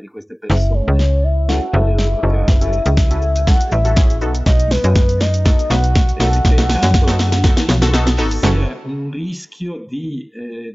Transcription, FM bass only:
0.50 F#1
0.88 C#2
1.74 F#1
2.23 F#1
2.48 F#1
2.86 C#2
3.72 A1
4.21 B1
4.46 B1
4.84 F#2
5.70 B1
6.20 B1
6.45 B1
6.83 F#2
7.69 B1
8.18 G#1
8.43 F#1

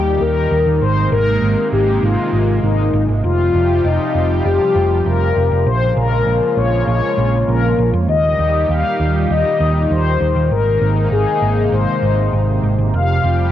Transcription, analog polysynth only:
Already playing: G4
0.21 A#4
0.81 C5
1.12 A#4
1.72 G4
2.03 F4
2.63 D#4
3.24 F4
3.84 D#4
4.45 G4
5.05 A#4
5.66 C5
5.96 A#4
6.57 C#5
6.87 C#5
7.48 A#4
8.09 D#5
8.69 F5
9.30 D#5
9.90 C5
10.51 A#4
11.12 G#4
11.72 C5
12.93 F5

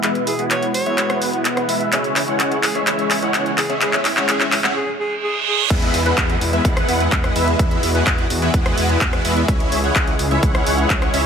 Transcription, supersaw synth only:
0.03 G#3 B3 E4 B4 E5
0.39 G#3 B3 E4 B4 F#5
0.86 G#3 B3 E4 B4 E5
0.98 G#3 B3 E4 B4 F#5
1.69 G#3 B3 E4 B4 E5
1.92 G#3 C#4 E4 C#5 E5
2.28 G#3 C#4 E4 C#5 F#5
2.75 G#3 C#4 E4 C#5 E5
2.87 G#3 C#4 E4 C#5 E5
3.22 G#3 C#4 E4 C#5 F#5
3.69 G#3 C#4 E4 C#5 E5
3.81 G#3 C#4 E4 C#5 E5
4.17 G#3 C#4 E4 C#5 F#5
4.29 G#3 C#4 E4 C#5 E5
4.64 G#3 C#4 E4 C#5 F#5
5.70 G#3 B3 E4 B4 E5
6.06 G#3 B3 E4 B4 F#5
6.53 G#3 B3 E4 B4 E5
6.65 G#3 B3 E4 B4 F#5
7.36 G#3 B3 E4 B4 E5
7.59 G#3 B3 E4 B4 E5
7.95 G#3 B3 E4 B4 F#5
8.42 G#3 B3 E4 B4 E5
8.54 G#3 B3 E4 B4 F#5
9.25 G#3 B3 E4 B4 E5
9.48 G#3 C#4 E4 C#5 E5
9.84 G#3 C#4 E4 C#5 F#5
10.31 G#3 C#4 E4 C#5 E5
10.43 G#3 C#4 E4 C#5 F#5
11.14 G#3 C#4 E4 C#5 E5

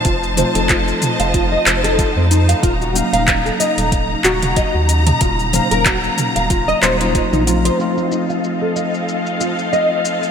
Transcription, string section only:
Already playing: D#4 C5 A5
0.05 D#5
2.63 C#3 A#5
7.79 C4 A4 D#5 F5

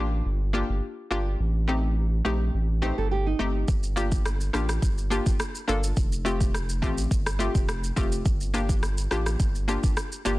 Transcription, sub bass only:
Already playing: A1
0.25 G1
0.69 G1
1.11 G1
1.39 A1
2.25 A#1
2.54 A1
2.98 G1
3.40 G1
3.68 G1
4.54 A1
4.82 G1
5.26 G1
5.68 G1
5.97 F1
6.83 A1
7.11 G1
7.55 F1
7.97 F1
8.26 G1
9.11 A1
9.40 G1
9.84 G1
10.26 G1

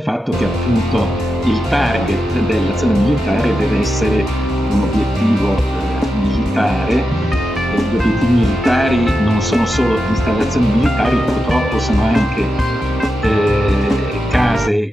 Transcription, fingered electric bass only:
0.33 F1
0.55 F1
0.77 F1
0.99 F1
1.20 F1
1.43 F1
1.66 C2
1.87 F1
2.09 F1
2.29 F1
2.52 F1
2.73 F1
2.96 C2
3.18 F1
3.41 D2
3.63 C2
3.85 C2
4.06 C2
4.28 C2
4.50 C2
4.71 C2
4.94 C2
5.16 G2
5.38 C2
5.59 C2
5.82 C2
6.04 C2
6.24 C2
6.46 G2
6.69 C2
6.90 C2
7.12 E2
7.33 F1
7.55 F1
7.77 F1
8.00 A1
8.21 F1
8.43 F1
8.65 F1
8.87 F1
9.09 D#2
9.31 F1
9.53 F1
9.74 C2
9.96 F1
10.18 F1
10.40 F1
10.61 C2
10.83 C2
11.05 C2
11.27 C2
11.49 D#2
11.71 C2
11.94 C2
12.15 C2
12.39 C2
12.60 A#2
12.82 C2
13.04 C2
13.25 G2
13.48 C2
13.69 C2
13.91 C2
14.13 A1
14.34 G1
14.56 G1

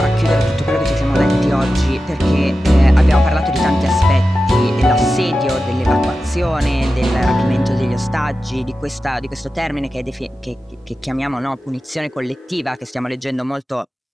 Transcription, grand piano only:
Already playing: E4 F#4 A4 C#5 F#5
0.25 B4 C#5 E5
0.68 C#5
0.73 E4
1.14 F#3 A3 D4 B4 C#5
1.18 D4 F#4
2.20 F#3 A3 B3 D4
2.65 F#3 A3 B3 D4
3.14 C#5 E5 G#5
3.43 F#5
3.56 F#3 A3 C#4 E4 A5
3.88 A5
4.03 E5 B5
4.35 A5
4.49 G#3 B3 C#4 F#4 B5
4.83 A4 D5 F#5
4.98 A3 C#4 D4 F#4
5.33 C#5 D5 G#5
5.85 A3 B3 D4 F#4 D5 F#5 A5
7.11 A2
7.19 F#3
7.25 B3 A5
7.36 C#4

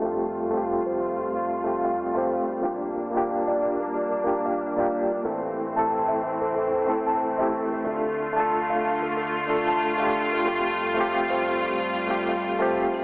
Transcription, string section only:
Already playing: A3
0.02 G3 F4
2.63 A#3 D4
5.25 E3 A3 C4
7.86 D3 F4
10.47 G3

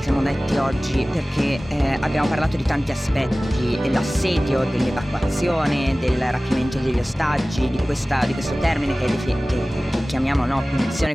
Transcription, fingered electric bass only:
0.09 D1
0.29 F#1
0.49 A1
0.73 B1
0.94 A1
1.15 F#1
1.36 C2
1.58 D1
1.80 D1
2.00 F#1
2.21 A1
2.44 B1
2.65 A1
2.85 F#1
3.08 C2
3.28 F#1
3.51 G1
3.72 B1
3.93 D2
4.15 E2
4.37 D2
4.57 B1
4.79 E1
5.00 G1
5.22 G1
5.42 B1
5.64 D2
5.86 E2
6.08 D2
6.29 B1
6.50 E1
6.72 G1
6.94 D1
7.14 F#1
7.36 A1
7.58 B1
7.79 A1
7.99 F#1
8.21 C2
8.43 D1
8.64 D1
8.85 F#1
9.06 A1
9.28 B1
9.49 A1
9.70 F#1
9.91 C2
10.13 D1
10.35 A1
10.55 C#2
10.76 E2
11.00 F#2

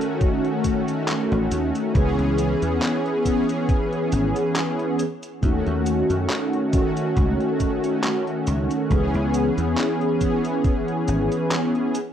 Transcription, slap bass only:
1.32 A1
1.51 D#2
1.95 C#2
2.19 C#2
2.62 E2
4.12 G#1
5.43 D#2
5.67 D#2
6.10 F#2
7.17 C#2
8.47 C#2
8.91 C#2
9.14 C#2
9.58 E2
11.08 G#1

